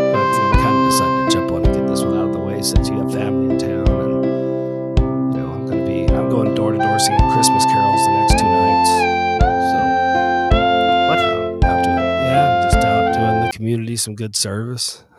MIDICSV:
0, 0, Header, 1, 4, 480
1, 0, Start_track
1, 0, Key_signature, 0, "major"
1, 0, Tempo, 738007
1, 2512, Time_signature, 12, 3, 24, 8
1, 8787, End_track
2, 0, Start_track
2, 0, Title_t, "Harmonica"
2, 0, Program_c, 0, 22
2, 0, Note_on_c, 0, 74, 114
2, 103, Note_on_c, 0, 72, 90
2, 112, Note_off_c, 0, 74, 0
2, 336, Note_off_c, 0, 72, 0
2, 340, Note_on_c, 0, 72, 89
2, 1040, Note_off_c, 0, 72, 0
2, 4423, Note_on_c, 0, 79, 89
2, 4609, Note_off_c, 0, 79, 0
2, 4622, Note_on_c, 0, 80, 69
2, 4668, Note_on_c, 0, 81, 101
2, 4677, Note_off_c, 0, 80, 0
2, 5391, Note_off_c, 0, 81, 0
2, 5400, Note_on_c, 0, 81, 117
2, 5881, Note_off_c, 0, 81, 0
2, 5881, Note_on_c, 0, 79, 117
2, 6091, Note_off_c, 0, 79, 0
2, 6111, Note_on_c, 0, 79, 107
2, 6807, Note_off_c, 0, 79, 0
2, 6834, Note_on_c, 0, 77, 95
2, 7296, Note_off_c, 0, 77, 0
2, 7296, Note_on_c, 0, 76, 95
2, 7528, Note_off_c, 0, 76, 0
2, 7564, Note_on_c, 0, 79, 87
2, 7797, Note_on_c, 0, 76, 81
2, 7806, Note_off_c, 0, 79, 0
2, 8033, Note_on_c, 0, 77, 82
2, 8042, Note_off_c, 0, 76, 0
2, 8270, Note_off_c, 0, 77, 0
2, 8274, Note_on_c, 0, 77, 92
2, 8514, Note_on_c, 0, 79, 80
2, 8524, Note_off_c, 0, 77, 0
2, 8748, Note_on_c, 0, 77, 81
2, 8758, Note_off_c, 0, 79, 0
2, 8787, Note_off_c, 0, 77, 0
2, 8787, End_track
3, 0, Start_track
3, 0, Title_t, "Steel-string acoustic guitar"
3, 0, Program_c, 1, 25
3, 0, Note_on_c, 1, 48, 64
3, 0, Note_on_c, 1, 55, 53
3, 0, Note_on_c, 1, 60, 53
3, 0, Note_on_c, 1, 64, 57
3, 336, Note_off_c, 1, 48, 0
3, 338, Note_on_c, 1, 48, 73
3, 585, Note_off_c, 1, 60, 0
3, 587, Note_on_c, 1, 60, 51
3, 825, Note_off_c, 1, 64, 0
3, 828, Note_on_c, 1, 64, 63
3, 1060, Note_off_c, 1, 48, 0
3, 1062, Note_on_c, 1, 48, 71
3, 1063, Note_off_c, 1, 55, 0
3, 1065, Note_on_c, 1, 55, 60
3, 1306, Note_off_c, 1, 64, 0
3, 1314, Note_on_c, 1, 64, 60
3, 1783, Note_off_c, 1, 48, 0
3, 1791, Note_on_c, 1, 48, 68
3, 2032, Note_off_c, 1, 60, 0
3, 2035, Note_on_c, 1, 60, 56
3, 2269, Note_off_c, 1, 64, 0
3, 2277, Note_on_c, 1, 64, 58
3, 2483, Note_off_c, 1, 48, 0
3, 2504, Note_off_c, 1, 55, 0
3, 2505, Note_on_c, 1, 48, 66
3, 2512, Note_on_c, 1, 55, 51
3, 2744, Note_off_c, 1, 64, 0
3, 2752, Note_on_c, 1, 64, 58
3, 3224, Note_off_c, 1, 48, 0
3, 3232, Note_on_c, 1, 48, 67
3, 3475, Note_off_c, 1, 60, 0
3, 3478, Note_on_c, 1, 60, 53
3, 3713, Note_off_c, 1, 64, 0
3, 3720, Note_on_c, 1, 64, 58
3, 3944, Note_off_c, 1, 48, 0
3, 3947, Note_off_c, 1, 55, 0
3, 3952, Note_on_c, 1, 48, 70
3, 3954, Note_on_c, 1, 55, 58
3, 4192, Note_off_c, 1, 64, 0
3, 4200, Note_on_c, 1, 64, 58
3, 4666, Note_off_c, 1, 48, 0
3, 4674, Note_on_c, 1, 48, 66
3, 4916, Note_off_c, 1, 60, 0
3, 4918, Note_on_c, 1, 60, 49
3, 5150, Note_off_c, 1, 64, 0
3, 5157, Note_on_c, 1, 64, 57
3, 5365, Note_off_c, 1, 48, 0
3, 5395, Note_off_c, 1, 55, 0
3, 5395, Note_on_c, 1, 41, 66
3, 5396, Note_off_c, 1, 64, 0
3, 5399, Note_on_c, 1, 57, 54
3, 5645, Note_on_c, 1, 65, 58
3, 6105, Note_off_c, 1, 41, 0
3, 6107, Note_on_c, 1, 41, 66
3, 6359, Note_off_c, 1, 60, 0
3, 6362, Note_on_c, 1, 60, 52
3, 6597, Note_off_c, 1, 65, 0
3, 6600, Note_on_c, 1, 65, 63
3, 6830, Note_off_c, 1, 41, 0
3, 6833, Note_on_c, 1, 41, 69
3, 6835, Note_off_c, 1, 57, 0
3, 6837, Note_on_c, 1, 57, 59
3, 7071, Note_off_c, 1, 65, 0
3, 7079, Note_on_c, 1, 65, 59
3, 7550, Note_off_c, 1, 41, 0
3, 7558, Note_on_c, 1, 41, 64
3, 7802, Note_off_c, 1, 60, 0
3, 7805, Note_on_c, 1, 60, 53
3, 8037, Note_off_c, 1, 65, 0
3, 8045, Note_on_c, 1, 65, 59
3, 8247, Note_off_c, 1, 41, 0
3, 8247, Note_off_c, 1, 57, 0
3, 8251, Note_off_c, 1, 65, 0
3, 8275, Note_on_c, 1, 41, 63
3, 8278, Note_on_c, 1, 57, 58
3, 8518, Note_on_c, 1, 65, 58
3, 8787, Note_off_c, 1, 41, 0
3, 8787, Note_off_c, 1, 57, 0
3, 8787, Note_off_c, 1, 60, 0
3, 8787, Note_off_c, 1, 65, 0
3, 8787, End_track
4, 0, Start_track
4, 0, Title_t, "Drums"
4, 352, Note_on_c, 9, 36, 62
4, 417, Note_off_c, 9, 36, 0
4, 1074, Note_on_c, 9, 36, 59
4, 1139, Note_off_c, 9, 36, 0
4, 1794, Note_on_c, 9, 36, 61
4, 1859, Note_off_c, 9, 36, 0
4, 2513, Note_on_c, 9, 36, 61
4, 2579, Note_off_c, 9, 36, 0
4, 3234, Note_on_c, 9, 36, 62
4, 3299, Note_off_c, 9, 36, 0
4, 3956, Note_on_c, 9, 36, 56
4, 4021, Note_off_c, 9, 36, 0
4, 4677, Note_on_c, 9, 36, 66
4, 4742, Note_off_c, 9, 36, 0
4, 5399, Note_on_c, 9, 36, 65
4, 5464, Note_off_c, 9, 36, 0
4, 6119, Note_on_c, 9, 36, 61
4, 6184, Note_off_c, 9, 36, 0
4, 6839, Note_on_c, 9, 36, 61
4, 6904, Note_off_c, 9, 36, 0
4, 7557, Note_on_c, 9, 36, 62
4, 7622, Note_off_c, 9, 36, 0
4, 8278, Note_on_c, 9, 36, 67
4, 8343, Note_off_c, 9, 36, 0
4, 8787, End_track
0, 0, End_of_file